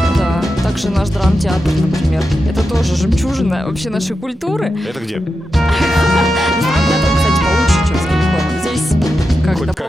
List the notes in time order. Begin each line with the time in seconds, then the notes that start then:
Already playing: E2 E3 E4 E5
0.03 kick, snare, high conga, low conga, shekere
0.14 C#2 E3, kick, closed hi-hat, shekere
0.30 G#3, high conga, shekere
0.42 snare, closed hi-hat, high conga, shekere
0.56 B1, snare, closed hi-hat, shekere
0.68 closed hi-hat, high conga, shekere
0.82 F#3, muted fingered electric bass stroke, snare, shekere
0.94 G#1 E3, kick, closed hi-hat, shekere
1.09 snare, closed hi-hat, shekere
1.21 D#2 F#3, kick, snare, closed hi-hat, low conga, shekere
1.36 shekere
1.48 D#3, snare, closed hi-hat, high conga, low conga, shekere
1.63 D#3, kick, snare, shekere
1.76 F#3, closed hi-hat, shekere
1.90 muted fingered electric bass stroke, snare, high conga, shekere
2.04 D#2, closed hi-hat, shekere
2.18 snare, high conga, shekere
2.30 C#2 D#3, kick, closed hi-hat, shekere
2.45 G#3, high conga, shekere
2.57 kick, snare, closed hi-hat, high conga, shekere
2.73 D#2, snare, shekere
2.83 closed hi-hat, high conga, shekere
2.99 F#3, shekere
3.12 C#2 E3, kick, closed hi-hat, high conga, shekere
3.27 snare, shekere
3.39 F#3
3.66 D#3
3.93 F#3
4.47 D#3
4.62 G#3
5.15 F#3
5.27 E3
5.53 D#2 A#2 A#3 A#4, muted clean electric guitar stroke, kick, closed hi-hat, low conga, shekere
5.69 kick, shekere
5.80 A#2 E3 A#3 A#4, muted fingered electric bass stroke, snare, closed hi-hat, high conga, low conga, shekere
5.95 D#2, snare, closed hi-hat, shekere
6.06 F#3, closed hi-hat, shekere
6.21 snare, high conga, shekere
6.34 open hi-hat, shekere
6.48 snare, closed hi-hat, high conga, low conga, shekere
6.61 C#3 D#3 C#4 C#5, closed hi-hat, shekere
6.75 D#2 G#3, shekere
6.87 D#3, snare, closed hi-hat, high conga, shekere
7.03 A#1, kick, snare, closed hi-hat, shekere
7.13 D#2 C#3 C#4 C#5, closed hi-hat, high conga, shekere
7.29 F#3, shekere
7.41 A#2 E3 A#3 A#4, kick, open hi-hat, shekere
7.56 shekere
7.67 D#2 G#2 F#3 G#4, kick, closed hi-hat, low conga, shekere
7.71 G#3
7.83 kick, shekere
7.94 F#2 E3 F#3 F#4, muted fingered electric bass stroke, snare, closed hi-hat, high conga, low conga, shekere
8.09 D#2, closed hi-hat, shekere
8.21 F#3, closed hi-hat, shekere
8.37 snare, shekere
8.49 open hi-hat, shekere
8.63 snare, closed hi-hat, high conga, shekere
8.75 D#3, closed hi-hat, shekere
8.90 D#2 G#3, high conga, shekere
9.02 D#3, snare, closed hi-hat, high conga, shekere
9.17 A#1, kick, snare, closed hi-hat, shekere
9.29 D#2, kick, closed hi-hat, high conga, shekere
9.44 F#3, shekere
9.56 E3, closed hi-hat, shekere
9.71 shekere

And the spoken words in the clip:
Да, также наш драмтеатр, например. Это тоже жемчужина вообще нашей культуры. Это где? С драмтеатром, кстати, получше, чем с геликоном. Здесь как-то как-то.